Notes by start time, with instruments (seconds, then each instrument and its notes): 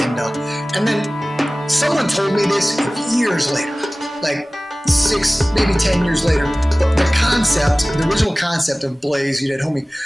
Already playing: string section D3 A3 E4, koto D4 A4 D5, riser
0.17 koto A4
0.34 koto D4, closed hi-hat
0.69 closed hi-hat
0.87 koto D4
1.04 closed hi-hat
1.22 koto A4
1.39 koto D4, snare, closed hi-hat
1.74 closed hi-hat
1.91 koto D4
2.09 closed hi-hat
2.26 koto A4
2.35 cross-stick
2.44 koto D4, closed hi-hat
2.52 tambourine
2.78 snare, closed hi-hat
2.87 cross-stick
2.96 koto D4
3.14 closed hi-hat
3.31 koto A4, cross-stick
3.48 koto D4, closed hi-hat
3.83 cross-stick, closed hi-hat
3.92 tambourine
4.01 koto D4
4.53 koto G4
4.71 koto D4
4.87 808-style bass D1, string section D3 A3 E4, koto D4, kick, closed hi-hat, crash
5.05 cross-stick
5.14 closed hi-hat
5.23 closed hi-hat
5.32 tambourine
5.40 koto D4, kick, cross-stick
5.58 808-style bass A1, snare, closed hi-hat
5.75 koto A4, cross-stick
5.84 closed hi-hat
5.93 808-style bass D1, koto D4, closed hi-hat
6.02 cross-stick
6.28 kick, closed hi-hat
6.36 cross-stick
6.45 koto D4
6.53 808-style bass D2, closed hi-hat
6.63 closed hi-hat
6.71 cross-stick, tambourine
6.80 koto A4
6.97 koto D4, cross-stick, snare, closed hi-hat
7.06 tambourine
7.23 808-style bass F1, closed hi-hat
7.26 closed hi-hat
7.29 cross-stick, closed hi-hat
7.32 closed hi-hat
7.49 808-style bass A1, koto D4
7.67 808-style bass D1, kick, cross-stick, closed hi-hat
7.84 koto A4
7.89 cross-stick
7.94 closed hi-hat
8.02 koto D4, closed hi-hat
8.11 tambourine
8.19 kick